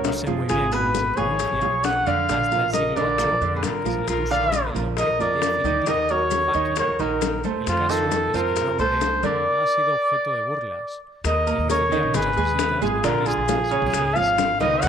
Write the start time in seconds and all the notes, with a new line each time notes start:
Already playing: C#2 C#3 C#4 F#4 A#4 C#5
0.04 high bongo, low bongo, high conga, maracas
0.26 F#1 F3 F4 G#4, high bongo, high conga, maracas
0.49 G#1 F4 G#4, high bongo, high conga, maracas
0.71 B2 B3 G#4 B4, high conga, maracas
0.94 high bongo, high conga, maracas
1.16 G#1 F3 F4 G#4 C#5, maracas
1.39 high bongo, high conga, maracas
1.51 G#1
1.61 B1 F3 F4 G#4, high conga, maracas
1.84 B4 F#5, high bongo, low bongo, high conga, maracas
2.06 F2 D3 D4 D5 F5, high conga, maracas
2.29 A#1 D3 D4 D5, high bongo, high conga, maracas
2.51 F3 F4 A#4, high bongo, high conga, maracas
2.73 A#4 D#5, high bongo, high conga, maracas
2.96 A#1 D3 D4 A#4 D5, maracas
3.18 F3 F4 A#4, high bongo, high conga, maracas
3.30 A#1
3.41 F2 D3 D4 D5, high bongo, high conga, maracas
3.56 G#4 B4
3.63 G#1 F4 A#4, high bongo, low bongo, high conga, maracas
3.85 A#1 F3 F4 A#4, high bongo, high conga, maracas
4.08 A#1 F4 A#4, high bongo, maracas
4.30 D3 D4 D5 F5, high conga, maracas
4.52 high bongo, high conga, maracas
4.75 A#1 F3 F4 A#4, high conga, maracas
4.97 A#4 D#5, high bongo, high conga, maracas
5.08 A#1
5.19 F2 F3 F4 A#4 D5, high conga, maracas
5.42 high bongo, low bongo, high conga, maracas
5.64 D2 D#3 D#4 D#5, high conga, maracas
5.86 D#2 D#3 D#4 A#4 D#5, high bongo, high conga, maracas
6.09 F#3 F#4 A#4 C#5, high bongo, high conga, maracas
6.31 high bongo, high conga, maracas
6.54 D#2 D#3 D#4 D#5, maracas
6.76 F#3 F#4 A#4 C#5, high bongo, high conga, maracas
6.88 D#2
6.99 A#1 D#3 D#4 F#4 A#4 D#5, high bongo, high conga, maracas
7.21 high bongo, low bongo, high conga, maracas
7.44 D#2 A3 A4 C5, high bongo, high conga, maracas
7.67 F2 C4 F4, high bongo, high conga, maracas
7.89 D#3 D#4 F4 A4 D#5, high conga, maracas
8.11 high bongo, high conga, maracas
8.34 F2 C4 F4 A#4 C5 A5, maracas
8.56 high bongo, high conga, maracas
8.67 F2
8.78 C2 A3 A4 C5, high conga, maracas
9.01 high bongo, low bongo, high conga, maracas
9.23 F2 D3 D4 A#4 D5, high conga, maracas
11.24 D#2 A#4 D#5, high bongo, high conga, maracas
11.47 A#3 A#4 A#5, high conga, maracas
11.58 D#2
11.70 A#4 C#5, high bongo, high conga, maracas
11.92 D#3 D#4 D#5, high bongo, high conga, low conga, maracas
12.03 A#1
12.14 G#1 G#4 B4, high bongo, high conga, low conga, maracas
12.37 D#2 G#3 G#4 G#5, high bongo, high conga, maracas
12.59 high bongo, low bongo, high conga, maracas
12.81 G#1 G#3 F4 G#4 G#5, high bongo, high conga, maracas
13.04 A#1 D3 D4 F4 A#4 D5, high bongo, high conga, maracas
13.26 F4 G#4, high conga, maracas
13.37 A#1
13.48 F3 F4 F5, high bongo, high conga, maracas
13.71 C#3 C#4 C#5, high bongo, high conga, maracas
13.82 B1
13.93 C#2, high bongo, high conga, maracas
14.15 G#1 F3 F4 C#5 F5, high bongo, high conga, maracas
14.38 high bongo, low bongo, high conga, maracas
14.60 C#2 D#3 D#4 B4 D#5, high bongo, high conga, maracas
14.82 D#2 D#5 F#5, high bongo, high conga, maracas